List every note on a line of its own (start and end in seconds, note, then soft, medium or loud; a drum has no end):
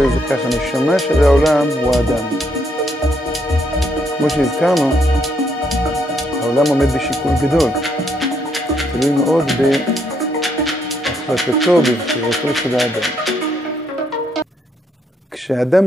0.00 13.51 D#4 medium
0.00 13.51 A#4 medium
0.00 13.51 D#5 medium
0.00 1.68 G#5 medium
0.04 0.16 A#1 loud
0.04 closed hi-hat medium
0.04 claves medium
0.04 low woodblock soft
0.27 shaker medium
0.42 0.47 A#3 medium
0.42 0.46 D#4 medium
0.42 0.47 F#4 medium
0.42 0.47 D#5 medium
0.42 shaker soft
0.51 0.63 D#1 medium
0.51 closed hi-hat medium
0.51 shaker medium
0.66 0.68 C#4 medium
0.66 shaker soft
0.75 shaker soft
0.89 0.94 A#4 medium
0.89 shaker soft
0.99 closed hi-hat medium
0.99 shaker medium
1.13 1.38 C#2 loud
1.13 1.17 D#4 loud
1.13 shaker soft
1.22 shaker soft
1.37 1.44 D#1 medium
1.37 1.41 D#4 medium
1.37 shaker soft
1.46 closed hi-hat medium
1.46 shaker medium
1.60 1.63 C#4 medium
1.60 shaker soft
1.70 shaker soft
1.84 1.92 F#1 medium
1.84 1.90 D#5 medium
1.84 shaker soft
1.93 2.05 A#1 loud
1.93 2.01 A#3 medium
1.93 2.01 F#4 medium
1.93 2.01 D#5 loud
1.93 closed hi-hat medium
1.93 shaker medium
2.03 13.51 F#5 medium
2.03 shaker soft
2.07 2.15 F#1 medium
2.07 2.12 D#4 loud
2.17 shaker medium
2.31 2.36 A#3 medium
2.31 2.36 D#4 medium
2.31 2.36 F#4 medium
2.31 2.36 D#5 medium
2.31 shaker soft
2.40 2.52 D#1 medium
2.40 closed hi-hat medium
2.40 shaker medium
2.55 2.57 C#4 medium
2.55 shaker soft
2.65 shaker medium
2.78 2.83 A#4 medium
2.78 shaker soft
2.88 closed hi-hat loud
2.88 shaker medium
3.02 3.10 C#2 loud
3.02 3.06 D#4 loud
3.02 shaker soft
3.11 shaker medium
3.26 3.33 D#1 loud
3.26 3.30 D#4 medium
3.26 shaker soft
3.35 3.47 D#1 medium
3.35 closed hi-hat medium
3.35 shaker medium
3.49 3.57 D#2 medium
3.49 3.52 C#4 medium
3.49 shaker soft
3.59 3.74 D#1 medium
3.59 shaker soft
3.73 3.81 D#2 loud
3.73 3.79 D#5 medium
3.73 shaker soft
3.82 3.94 D#1 loud
3.82 3.90 A#3 medium
3.82 3.90 F#4 medium
3.82 3.90 D#5 loud
3.82 closed hi-hat medium
3.82 shaker medium
3.96 4.04 D#1 medium
3.96 4.01 D#4 medium
3.96 shaker soft
4.06 shaker medium
4.20 4.25 A#3 medium
4.20 4.24 D#4 medium
4.20 4.25 F#4 medium
4.20 shaker soft
4.30 4.41 D#1 loud
4.30 closed hi-hat medium
4.30 shaker medium
4.44 4.46 C#4 medium
4.44 shaker soft
4.52 shaker soft
4.67 4.72 A#4 medium
4.67 shaker soft
4.77 closed hi-hat medium
4.77 shaker medium
4.91 5.16 C#2 loud
4.91 4.95 D#4 loud
4.91 shaker soft
5.01 shaker medium
5.14 5.22 D#1 medium
5.14 5.19 D#4 medium
5.14 shaker soft
5.24 closed hi-hat medium
5.24 shaker medium
5.38 5.41 C#4 medium
5.38 shaker soft
5.47 shaker medium
5.62 5.70 F#1 medium
5.62 5.68 D#5 medium
5.62 shaker soft
5.71 5.83 A#1 loud
5.71 5.79 A#3 medium
5.71 5.79 F#4 medium
5.71 5.79 D#5 loud
5.71 closed hi-hat medium
5.71 shaker loud
5.85 5.93 F#1 medium
5.85 5.90 D#4 loud
5.85 shaker soft
5.95 shaker medium
6.09 6.14 A#3 medium
6.09 6.13 D#4 medium
6.09 6.14 F#4 medium
6.09 shaker soft
6.18 6.30 D#1 medium
6.18 closed hi-hat medium
6.18 shaker medium
6.33 6.35 C#4 medium
6.33 shaker soft
6.42 shaker medium
6.56 6.61 A#4 medium
6.56 shaker soft
6.66 closed hi-hat medium
6.66 shaker loud
6.80 6.88 C#2 loud
6.80 6.84 D#4 loud
6.80 shaker soft
6.89 shaker medium
7.03 7.11 D#1 loud
7.03 7.08 D#4 medium
7.03 shaker soft
7.13 7.25 D#1 medium
7.13 closed hi-hat medium
7.13 shaker loud
7.27 7.35 D#2 medium
7.27 7.30 C#4 medium
7.27 shaker soft
7.36 7.52 D#1 loud
7.36 shaker medium
7.50 7.58 D#2 loud
7.50 7.57 D#5 medium
7.50 shaker soft
7.60 7.72 D#1 loud
7.60 closed hi-hat medium
7.60 shaker loud
7.74 7.82 D#1 medium
7.74 7.79 D#4 loud
7.74 shaker soft
7.84 clap soft
7.84 shaker soft
7.98 8.03 A#3 medium
7.98 8.02 D#4 medium
7.98 8.03 F#4 medium
7.98 shaker soft
8.07 8.19 D#1 medium
8.07 closed hi-hat medium
8.07 shaker medium
8.21 8.24 C#4 medium
8.21 clap soft
8.21 shaker soft
8.31 8.38 D#4 medium
8.31 shaker medium
8.45 8.50 A#4 medium
8.45 shaker soft
8.55 clap medium
8.55 closed hi-hat medium
8.55 shaker medium
8.68 8.94 C#2 loud
8.68 8.73 D#4 loud
8.68 shaker soft
8.78 clap medium
8.78 shaker soft
8.93 9.00 D#1 medium
8.93 shaker soft
9.02 closed hi-hat medium
9.02 shaker medium
9.16 9.19 C#4 medium
9.16 shaker soft
9.26 shaker soft
9.40 9.47 F#1 loud
9.40 9.46 D#5 medium
9.40 shaker soft
9.49 9.61 A#1 loud
9.49 9.57 A#3 loud
9.49 9.57 F#4 medium
9.49 9.57 D#5 loud
9.49 clap medium
9.49 closed hi-hat medium
9.49 shaker loud
9.63 9.71 F#1 medium
9.63 9.68 D#4 loud
9.63 shaker soft
9.73 clap medium
9.73 shaker medium
9.87 9.92 A#3 medium
9.87 9.91 D#4 medium
9.87 9.92 F#4 medium
9.87 9.92 D#5 medium
9.87 shaker soft
9.96 10.08 D#1 medium
9.96 closed hi-hat medium
9.96 shaker medium
10.10 10.13 C#4 medium
10.10 shaker soft
10.20 10.27 D#4 medium
10.20 shaker soft
10.34 10.39 A#4 medium
10.34 shaker soft
10.44 clap medium
10.44 closed hi-hat medium
10.44 shaker medium
10.58 10.66 C#2 loud
10.58 10.62 D#4 loud
10.58 shaker soft
10.67 clap medium
10.67 shaker soft
10.81 10.89 D#1 loud
10.81 shaker soft
10.91 11.03 D#1 medium
10.91 closed hi-hat medium
10.91 shaker medium
11.05 11.13 D#2 medium
11.05 11.08 C#4 medium
11.05 clap medium
11.05 shaker soft
11.14 11.30 D#1 loud
11.14 shaker medium
11.29 11.36 D#2 loud
11.29 11.35 D#5 medium
11.29 shaker soft
11.38 11.50 D#1 loud
11.38 clap medium
11.38 closed hi-hat medium
11.38 shaker medium
11.52 11.60 D#1 medium
11.52 11.57 D#4 loud
11.52 shaker soft
11.62 clap medium
11.62 shaker medium
11.76 11.81 A#3 medium
11.76 11.80 D#4 medium
11.76 11.81 F#4 medium
11.76 11.81 D#5 medium
11.76 shaker soft
11.85 11.97 D#1 loud
11.85 clap medium
11.85 closed hi-hat medium
11.85 shaker medium
11.99 12.02 C#4 medium
11.99 shaker soft
12.09 12.16 D#4 medium
12.09 clap medium
12.09 shaker medium
12.23 12.28 A#4 medium
12.23 shaker soft
12.33 clap medium
12.33 closed hi-hat medium
12.33 shaker medium
12.47 12.72 C#2 loud
12.47 12.51 D#4 loud
12.47 shaker soft
12.56 clap medium
12.56 shaker medium
12.70 12.78 D#1 medium
12.70 shaker soft
12.80 clap medium
12.80 closed hi-hat medium
12.80 shaker medium
12.94 12.97 C#4 medium
12.94 shaker soft
13.03 clap medium
13.03 shaker medium
13.17 13.25 F#1 loud
13.17 13.24 D#5 medium
13.17 shaker soft
13.27 13.39 A#1 loud
13.27 13.35 A#3 loud
13.27 13.35 F#4 medium
13.27 13.35 D#5 loud
13.27 clap medium
13.27 closed hi-hat medium
13.27 shaker medium
13.41 13.49 F#1 medium
13.41 13.46 D#4 loud
13.41 shaker soft
13.65 13.69 D#4 medium
13.89 13.91 C#4 medium
13.98 14.05 D#4 medium
14.12 14.17 A#4 medium
14.36 14.40 D#4 loud